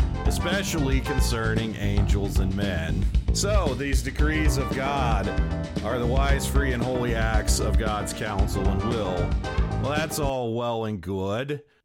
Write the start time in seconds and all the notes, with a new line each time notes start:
0.00 F1, kick, muted conga, low conga
0.14 C4 G4 A4 C5, snare, closed hi-hat
0.25 F1, kick, closed hi-hat, high conga
0.39 D4 G4 B4 D5, snare, closed hi-hat, high conga
0.52 snare, tambourine, muted conga, high conga
0.66 A#3 D4 F4 A#4, muted fingered electric bass stroke, closed hi-hat, low conga
0.78 A1 A#3 D4 F4 A#4, closed hi-hat, high conga, low conga
0.92 kick, snare, closed hi-hat
1.04 C4 G4 A4 C5, closed hi-hat
1.18 A#1, kick, closed hi-hat
1.31 closed hi-hat, muted conga
1.44 A1, snare, closed hi-hat
1.56 snare, tambourine, muted conga
1.70 closed hi-hat
1.83 G1, open hi-hat
1.97 G1, kick, closed hi-hat
2.10 F1, kick, closed hi-hat, low conga
2.24 snare, closed hi-hat
2.35 F1, kick, closed hi-hat, muted conga, high conga
2.49 snare, closed hi-hat, high conga
2.61 snare, tambourine, muted conga, high conga
2.76 muted fingered electric bass stroke, closed hi-hat, low conga
2.88 G1, open hi-hat, muted conga, high conga, low conga
3.02 kick, snare, closed hi-hat
3.14 muted fingered electric bass stroke, kick, closed hi-hat, muted conga
3.28 A1, kick, closed hi-hat
3.41 closed hi-hat, muted conga
3.54 kick, closed hi-hat
3.66 snare, tambourine
3.79 closed hi-hat
3.92 kick, snare, open hi-hat
4.06 snare, closed hi-hat
4.19 C2 C3 G3, kick, closed hi-hat, low conga
4.32 C4 E4 G4 C5, snare, closed hi-hat
4.45 C2 D4 E4, kick, closed hi-hat, high conga
4.59 D4 G4 A#4 D5, snare, closed hi-hat, high conga
4.71 C3 G3, snare, tambourine, muted conga, high conga
4.85 A#3 D4 E4 G4 A#4, muted fingered electric bass stroke, closed hi-hat, low conga
4.97 D2 A#3 D4 E4 G4 A#4, closed hi-hat, high conga, low conga
5.11 kick, snare, closed hi-hat
5.23 C4 D4 E4 G4 C5, muted fingered electric bass stroke, closed hi-hat
5.37 E2 C3 G3, kick, closed hi-hat
5.50 D4 E4, closed hi-hat, muted conga
5.64 snare, closed hi-hat
5.76 snare, tambourine, muted conga
5.90 A#3 D4 E4, closed hi-hat
6.03 D2, open hi-hat, muted conga
6.16 A#1 C3 G3, kick, closed hi-hat
6.29 C2 C3 G3, kick, closed hi-hat, muted conga, low conga
6.43 snare, closed hi-hat
6.55 C2 D4 E4, kick, closed hi-hat, high conga
6.69 snare, closed hi-hat, high conga
6.81 C3 G3, snare, tambourine, muted conga, high conga
6.95 A#3 D4 E4, muted fingered electric bass stroke, low conga
7.07 A#1 D4 E4, open hi-hat, muted conga, high conga, low conga
7.22 kick, snare, closed hi-hat
7.33 D4 E4, muted fingered electric bass stroke, kick, closed hi-hat
7.47 C2 C3 G3, kick, closed hi-hat
7.60 D4 E4, closed hi-hat
7.74 kick, closed hi-hat
7.86 snare, tambourine
8.00 A#3 D4 E4, closed hi-hat
8.12 snare, open hi-hat, muted conga
8.26 C3 G3, snare, closed hi-hat
8.39 F1 F3, kick, closed hi-hat, low conga
8.53 C4 G4 A4 C5, snare, closed hi-hat
8.65 F1 D#4 G4, kick, closed hi-hat, high conga
8.79 D4 G4 B4 D5, snare, closed hi-hat, high conga
8.91 F3, snare, tambourine, high conga
9.05 A3 A#3 D4 D#4 F4 G4 A#4, muted fingered electric bass stroke, closed hi-hat, low conga
9.17 G1 A#3 D4 D#4 F4 G4 A#4, closed hi-hat, high conga, low conga
9.31 kick, snare, closed hi-hat
9.43 C4 D#4 G4 A4 C5, muted fingered electric bass stroke, closed hi-hat, muted conga
9.57 A1 F3, kick, closed hi-hat
9.70 D#4 G4, closed hi-hat
9.84 snare, closed hi-hat
9.96 snare, tambourine, muted conga
10.10 A3 D#4 G4, closed hi-hat
10.23 G1, open hi-hat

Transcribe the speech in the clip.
especially concerning angels and men. So, these decrees of God are the wise, free, and holy acts of God's counsel and will. Well, that's all well and good.